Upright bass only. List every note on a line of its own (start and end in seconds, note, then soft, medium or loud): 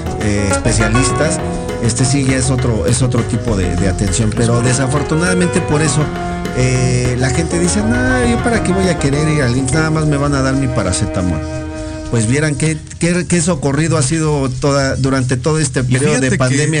0.00 0.59 D#2 medium
0.65 1.06 G#1 medium
1.09 1.78 F1 medium
1.83 2.25 A#1 medium
2.28 2.97 D#2 medium
3.02 3.44 G#1 medium
3.47 4.16 F1 medium
4.22 4.63 A#1 medium
4.66 5.35 D#2 medium
5.40 5.82 G#1 medium
5.85 6.54 F1 medium
6.60 7.01 A#1 medium
7.04 7.73 D#2 medium
7.79 8.20 G#1 medium
8.23 8.92 F1 medium
8.97 9.39 A#1 medium
9.42 9.69 D#2 medium
9.72 12.90 D#2 medium